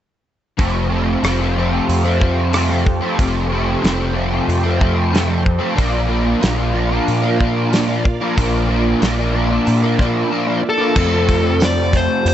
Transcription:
0.57 F1 F2 C3 F3 A3 C4 G4 A4 C5 F5, kick, open hi-hat
0.90 C3 F3 A3 C4
1.22 F1 F2 C3 F3 A3 C4, cross-stick, open hi-hat
1.39 F3 A3 C4
1.56 C3 F3 A3 C4
1.72 F3 A3 C4
1.89 F2, open hi-hat
2.04 F3 A3 C4
2.21 C3 F3 A3 C4, kick
2.52 F2 C3 F3 A3 C4, cross-stick, open hi-hat
2.69 F3 A3 C4
2.85 muted overdriven electric guitar stroke, kick
3.01 F3 A3 C4
3.18 F1 F2 C3 F3 A3 C4 G5, kick, open hi-hat
3.50 C3 F3 A3 C4
3.82 F1 F2 C3 F3 A3 C4, snare, open hi-hat
3.99 F3 A3 C4
4.14 C3 F3 A3 C4
4.30 F3 A3 C4
4.48 F2, open hi-hat
4.63 F3 A3 C4
4.79 C3 F3 A3 C4, kick
5.12 F2 C3 F3 A3 C4, snare, open hi-hat
5.29 F3 A3 C4
5.43 muted overdriven electric guitar stroke, kick
5.59 F3 A3 C4
5.74 A#1 A#2 F3 A#3 D4 F4 D5 F5, kick
5.79 open hi-hat
6.08 A#2 F3 A#3 D4
6.41 A#1 A#2 F3 A#3 D4, snare, open hi-hat
6.57 F3 A#3 D4
6.73 A#2 F3 A#3 D4
6.91 F3 A#3 D4
7.08 A#2, open hi-hat
7.22 F3 A#3 D4
7.38 A#2 F3 A#3 D4, kick
7.71 A#2 F3 A#3 D4, snare, open hi-hat
7.88 F3 A#3 D4
8.05 muted overdriven electric guitar stroke, kick
8.21 F3 A#3 D4
8.35 A#1 A#2 F3 A#3 D4 E5, kick, open hi-hat
8.69 A#2 F3 A#3 D4
9.02 A#1 A#2 F3 A#3 D4, snare, open hi-hat
9.18 F3 A#3 D4
9.33 A#2 F3 A#3 D4
9.50 F3 A#3 D4
9.67 A#2, open hi-hat
9.82 F3 A#3 D4
9.99 A#2 F3 A#3 D4, kick, snare
10.31 A#2 F3 A#3 D4
10.47 F3 A#3 D4
10.62 muted overdriven electric guitar stroke
10.69 A4
10.77 F3 A#3 D4
10.94 F2 C3 F3 A3 C4 F4 G4 A4 C5, kick, crash
11.29 kick, open hi-hat
11.60 snare, open hi-hat, tambourine
11.64 D5
11.93 C5, kick, open hi-hat
12.25 F2 C5, open hi-hat

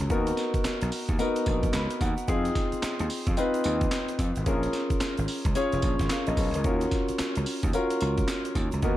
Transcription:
Already playing: C#4 F4 F#4 A#4
0.00 C#2
0.10 D#2 B3 D#4 F#4 A#4, kick, closed hi-hat, shaker
0.27 closed hi-hat, shaker
0.37 snare, closed hi-hat, tambourine
0.54 muted slap bass stroke, kick, closed hi-hat, shaker
0.65 muted slap bass stroke, snare, clap, closed hi-hat, tambourine, shaker
0.81 B1, closed hi-hat, shaker
0.92 open hi-hat, tambourine
1.09 D#2, kick, closed hi-hat, shaker
1.19 B3 D#4 F#4 A#4, closed hi-hat, tambourine, shaker
1.36 closed hi-hat, shaker
1.46 A#1, kick, closed hi-hat, tambourine
1.63 kick, closed hi-hat, shaker
1.73 C#2 B5, snare, clap, closed hi-hat, tambourine, shaker
1.90 closed hi-hat, shaker
2.01 D#2 F#5, kick, closed hi-hat, tambourine, shaker
2.18 closed hi-hat, shaker
2.28 F2 C4 D#4 F4 G#4, kick, closed hi-hat, shaker
2.45 closed hi-hat, shaker
2.55 kick, snare, closed hi-hat, tambourine
2.72 muted slap bass stroke, closed hi-hat, shaker
2.83 muted slap bass stroke, snare, clap, closed hi-hat, tambourine, shaker
2.99 D#2, closed hi-hat, shaker
3.10 open hi-hat, tambourine
3.27 F2, kick, closed hi-hat, shaker
3.37 C4 D#4 F4 B4, closed hi-hat, tambourine, shaker
3.54 closed hi-hat, shaker
3.64 D#2, closed hi-hat, tambourine
3.81 kick, closed hi-hat, shaker
3.91 snare, clap, closed hi-hat, tambourine, shaker
4.08 closed hi-hat, shaker
4.19 F2, kick, closed hi-hat, tambourine, shaker
4.36 G#1, closed hi-hat, shaker
4.46 A#1 C#4 F4 G#4 A#4, kick, closed hi-hat, shaker
4.63 closed hi-hat, shaker
4.73 snare, closed hi-hat, tambourine
4.90 muted slap bass stroke, kick, closed hi-hat, shaker
5.01 muted slap bass stroke, snare, clap, closed hi-hat, tambourine, shaker
5.17 G#1, closed hi-hat, shaker
5.28 open hi-hat, tambourine
5.45 C#2, kick, closed hi-hat, shaker
5.55 C#4 F4 G#4 C#5, closed hi-hat, tambourine, shaker
5.72 F1, closed hi-hat, shaker
5.82 A#1, kick, closed hi-hat, tambourine
5.99 G#1, kick, snare, closed hi-hat, shaker
6.10 A#4 F5, snare, clap, closed hi-hat, tambourine, shaker
6.27 A#1 A#4 D#5, closed hi-hat, shaker
6.37 B1 G#4 C#5, kick, open hi-hat, tambourine, shaker
6.54 C#2 F4 A#4, closed hi-hat, shaker
6.64 D#2 C#4 F4 F#4 A#4, kick, closed hi-hat, shaker
6.81 closed hi-hat, shaker
6.91 kick, snare, closed hi-hat, tambourine
7.09 muted slap bass stroke, closed hi-hat, shaker
7.19 muted slap bass stroke, snare, clap, closed hi-hat, tambourine, shaker
7.36 C#2, closed hi-hat, shaker
7.46 open hi-hat, tambourine
7.63 D#2, kick, closed hi-hat, shaker
7.73 C#4 F4 F#4 A#4, closed hi-hat, tambourine, shaker
7.90 closed hi-hat, shaker
8.01 C#2, closed hi-hat, tambourine
8.18 kick, closed hi-hat, shaker
8.28 snare, clap, closed hi-hat, tambourine, shaker
8.45 closed hi-hat, shaker
8.55 D#2, kick, closed hi-hat, tambourine, shaker
8.72 C#2, closed hi-hat, shaker
8.82 D#2 B3 D#4 F#4 A#4, kick, closed hi-hat, shaker

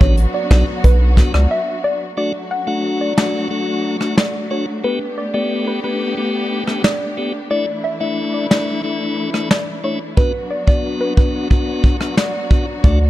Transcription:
Already playing: F#3 B3 D4 F#4
0.00 A1 B3 D4 F#4 C#5, kick
0.17 closed hi-hat
0.34 D5
0.51 B1 B3 D4 F#4 D5, kick, snare, closed hi-hat
0.84 B1 B4, kick, closed hi-hat
1.17 B3 D4 F#4, kick, snare, closed hi-hat
1.34 C#2 D5, cross-stick
1.51 E5
1.84 D5
2.17 F#3 A3 D4 F#4 D5
2.51 F#5
2.67 A3 D4 F#4 F#5
3.01 D5
3.17 A3 D4 F#4 D5, snare
3.50 A3 D4 F#4
4.00 A3 D4 F#4, cross-stick
4.17 D5, snare
4.50 A3 D4 F#4 C#5
4.84 A3 B3 G4 B4
5.18 D5
5.34 A3 B3 G4 D5
5.67 B4
5.84 A3 B3 G4 B4
6.17 A3 B3 G4
6.67 A3 B3 G4, cross-stick
6.84 D5, snare
7.17 A3 B3 G4
7.50 E3 A3 D4 E4 D5
7.84 E5
8.01 A3 D4 E4 E5
8.34 D5
8.51 A3 D4 E4 D5, snare
8.84 A3 D4 E4
9.34 A3 D4 E4, cross-stick
9.51 D5, snare
9.84 A3 D4 E4 C#5
10.17 F#3 B3 D4 F#4 B4, kick
10.51 D5
10.67 B3 D4 F#4 D5, kick
11.01 B4
11.17 B3 D4 F#4 B4, kick
11.50 B3 D4 F#4, kick
11.84 kick
12.00 B3 D4 F#4, cross-stick
12.17 D5, snare
12.50 B3 D4 F#4, kick
12.84 D2 A3 D4 F#4 D5, kick

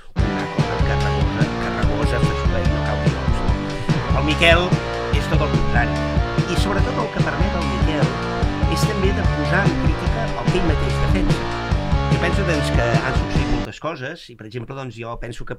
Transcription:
0.17 G1 G2 D3 G3 D4 G4 B4, kick, ride
0.39 muted fingered electric bass stroke, muted distorted electric guitar stroke, ride
0.58 A#1 A#2 F3 A#3, snare, ride
0.79 C#2 C#3 G#3 C#4 G#4 C#5, kick, ride
1.00 ride
1.20 G2 D3 G3, kick, ride
1.41 A#1 A#2 F3 A#3 F4 A#4, snare, ride
1.63 ride
1.82 G1 G2 D3 G3, kick, ride
2.02 C#2 C#3 G#3 C#4 G#4 C#5, kick, ride
2.23 snare, ride
2.45 F2 F3 C4 F4, kick, ride
2.65 D2 D3 A3 D4 A4 D5, kick, ride
2.86 ride
3.05 C2 C3 G3 C4 D4 G4 B4, snare, ride
3.27 A#1 A#2 F3 A#3, kick, ride
3.48 G1 G2 D3 G3, kick, ride
3.69 muted distorted electric guitar stroke, ride
3.88 A#1 A#2 F3 A#3, snare, ride
4.07 C#2 C#3 G#3 C#4 G#4 C#5, kick, ride
4.30 ride
4.50 G1 G2 D3 G3, kick, ride
4.71 A#1 A#2 F3 A#3 F4 A#4, snare, ride
4.93 ride
5.12 G1 G2 D3 G3, kick, ride
5.32 C#2 C#3 G#3 C#4 G#4 C#5, kick, ride
5.54 snare, ride
5.74 D2 D3 A3 D4 A4 D5, kick, ride
5.96 ride
6.15 A#1 A#2 F3 A#3 F4 A#4 F5, kick, ride
6.38 snare, ride
6.56 G1 G2 D3 G3 G4 B4 D5, kick, ride
6.75 G1 G2 D3 G3, kick, crash
6.97 muted distorted electric guitar stroke, muted fingered electric bass stroke, ride
7.17 A#1 A#2 F3 A#3, snare, ride
7.38 C#2 C#3 G#3 C#4 G#4 C#5, kick, ride
7.61 ride
7.78 G1 G2 D3 G3, kick, ride
8.00 A#1 A#2 F3 A#3 F4 A#4, snare, ride
8.22 ride
8.40 G1 G2 D3 G3, kick, ride
8.61 C#2 C#3 G#3 C#4 G#4 C#5, kick, ride
8.83 snare, ride
9.03 F2 F3 C4 F4, kick, ride
9.21 D2 D3 A3 D4 A4 D5, kick, ride
9.44 F5, ride
9.62 C2 C3 G3 C4 D4 G4 B4 G5, snare, ride
9.84 A#1 A#2 F3 A#3, kick, ride
10.04 G1 G2 D3 G3, kick, ride
10.25 muted distorted electric guitar stroke, muted fingered electric bass stroke, ride
10.45 A#1 A#2 F3 A#3, snare, ride
10.66 C#2 C#3 G#3 C#4 G#4 C#5, kick, ride
10.90 ride
11.08 G2 D3 G3, kick, ride
11.27 A#1 A#2 F3 A#3 F4 A#4, snare, ride
11.51 ride
11.69 G1 G2 D3 G3, kick, ride
11.91 C#2 C#3 G#3 C#4 G#4 C#5, kick, ride
12.11 snare, ride
12.31 D2 D3 A3 D4 A4, kick, ride
12.36 D5
12.54 ride
12.73 A#1 A#2 F3 A#3 F4 A#4 F5, kick, ride
12.94 snare, ride
13.14 G1 G2 D3 G3, kick, ride
13.35 G1 G2 D3 G3 G4 B4 D5, kick, snare, crash
13.57 G2 D3 G3

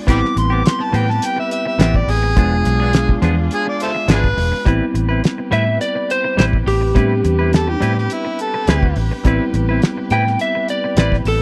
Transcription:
0.07 A1 E3 G3 B3 C4 E4 G4 B4 G5 B5 D6, kick, closed hi-hat
0.25 snare
0.36 A1 C6, muted clean electric guitar stroke, closed hi-hat
0.50 B3 C4 G4 D6
0.64 C6, muted clean electric guitar stroke, snare, closed hi-hat
0.79 muted clean electric guitar stroke
0.83 A5
0.92 A2 E3 B3 C4 G4 G5, closed hi-hat
1.08 A5, muted clean electric guitar stroke, snare
1.22 G5, closed hi-hat
1.36 E5, muted clean electric guitar stroke
1.51 E5, closed hi-hat
1.65 E5, muted clean electric guitar stroke
1.79 A1 E3 B3 C4 G4 E5, snare, closed hi-hat
1.94 D5, kick
2.08 A1 G#4, muted clean electric guitar stroke, open hi-hat
2.23 muted clean electric guitar stroke
2.36 E1 F3 G#3 B3 D4 F4 G#4, kick, closed hi-hat
2.65 B1, muted clean electric guitar stroke, snare, closed hi-hat
2.80 B3 D4 G#4
2.93 muted clean electric guitar stroke, snare, closed hi-hat
3.09 muted clean electric guitar stroke, kick
3.22 E2 F3 B3 D4 G#4, closed hi-hat
3.37 muted clean electric guitar stroke
3.51 G#4, closed hi-hat
3.66 D5, muted clean electric guitar stroke
3.80 A4 C5 E5, closed hi-hat
3.95 muted clean electric guitar stroke
4.08 G#1 F3 B3 D4 E4 G#4 B4, snare, closed hi-hat
4.24 kick
4.37 E1, muted clean electric guitar stroke, open hi-hat
4.52 muted clean electric guitar stroke, snare
4.65 A1 G3 B3 C4 E4 G4 B4, kick, closed hi-hat
4.94 A1, muted clean electric guitar stroke, closed hi-hat
5.09 C4 E4 B4
5.23 muted clean electric guitar stroke, snare, closed hi-hat
5.38 muted clean electric guitar stroke
5.51 A2 G3 C4 E4 B4 E5, closed hi-hat
5.66 muted clean electric guitar stroke
5.81 D5, closed hi-hat
5.95 muted clean electric guitar stroke
6.10 C5, closed hi-hat
6.24 muted clean electric guitar stroke
6.37 A1 G3 C4 E4 B4 C5, snare, closed hi-hat
6.53 kick
6.66 A1 G4, muted clean electric guitar stroke, snare, open hi-hat
6.81 muted clean electric guitar stroke
6.95 A2 G3 B3 C4 D4 E4 B4, kick, closed hi-hat
7.24 E2, muted clean electric guitar stroke, closed hi-hat
7.39 C4 E4 B4
7.53 A4, muted clean electric guitar stroke, snare, closed hi-hat
7.67 G4, muted clean electric guitar stroke
7.80 A2 G3 C4 E4 B4, closed hi-hat
7.96 G4, muted clean electric guitar stroke, snare
8.10 E4, closed hi-hat
8.25 muted clean electric guitar stroke
8.39 A4, closed hi-hat
8.54 muted clean electric guitar stroke
8.67 D2 G3 C4 E4 B4, snare, closed hi-hat
8.83 kick
8.96 A1, muted clean electric guitar stroke, open hi-hat
9.11 muted clean electric guitar stroke
9.24 A1 G3 B3 C4 E4 B4, kick, closed hi-hat
9.54 A1, muted clean electric guitar stroke, closed hi-hat
9.69 C4 E4 B4
9.82 snare, closed hi-hat
9.97 muted clean electric guitar stroke
10.10 A2 G3 C4 E4 B4 G5, closed hi-hat
10.27 muted clean electric guitar stroke, snare
10.39 E5, closed hi-hat
10.55 muted clean electric guitar stroke
10.68 D5, closed hi-hat
10.84 muted clean electric guitar stroke
10.97 A1 G3 C4 E4 B4 D5, snare, closed hi-hat
11.12 kick, snare
11.25 A1 A4, muted clean electric guitar stroke, open hi-hat

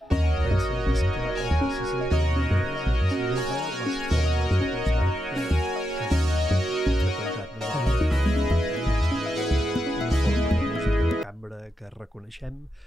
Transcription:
0.01 E5
0.10 D#2 C#4 F#4 A#4 C#5 D#5, sub drop
0.51 F#2 D#5
0.86 A#1 C#4
1.01 F#2
1.26 D#5
1.35 F#4 A#4 C#5 G#5
1.51 D#2
1.61 C#4
2.01 D#5
2.10 D#2 F#4 A#4 C#5 D#5
2.36 C#4
2.51 F#2
2.76 D#5
2.86 A#1
3.01 F#2
3.11 C#4
3.35 F#4 A#4 C#5 G#5
3.51 D#5
3.86 C#4
4.10 D#2 F#4 A#4 C#5 D#5
4.26 D#5
4.51 F#2
4.61 C#4
4.86 A#1
5.01 F#2 D#5
5.35 C#4 F#4 A#4 C#5 G#5
5.51 D#2
5.76 D#5
6.10 D#2 C#4 F#4 A#4 C#5 D#5
6.51 F#2 D#5
6.86 A#1 C#4
7.01 F#2
7.26 D#5
7.61 F#4 A#4 C#5 D#5
7.76 C#5
7.86 A#1 F#4 A#4 C#5 D#5
8.01 D#2 D#4
8.10 C#2 E4 G#4 B4 D#5
8.26 high conga, low conga
8.36 C#4, high conga
8.50 E2 E5, muted conga
8.76 muted conga
8.86 G#1
9.01 E2
9.11 C#4
9.26 E5
9.35 E4 G#4 B4 F#5
9.51 C#2
9.75 muted conga, high conga
9.86 C#4
10.01 E5, muted conga
10.10 C#2 E4 G#4 B4 D#5
10.26 low conga
10.36 high conga
10.51 E2, muted conga, low conga
10.61 C#4
10.75 E5, muted conga
10.86 G#1
11.00 E2
11.11 muted conga

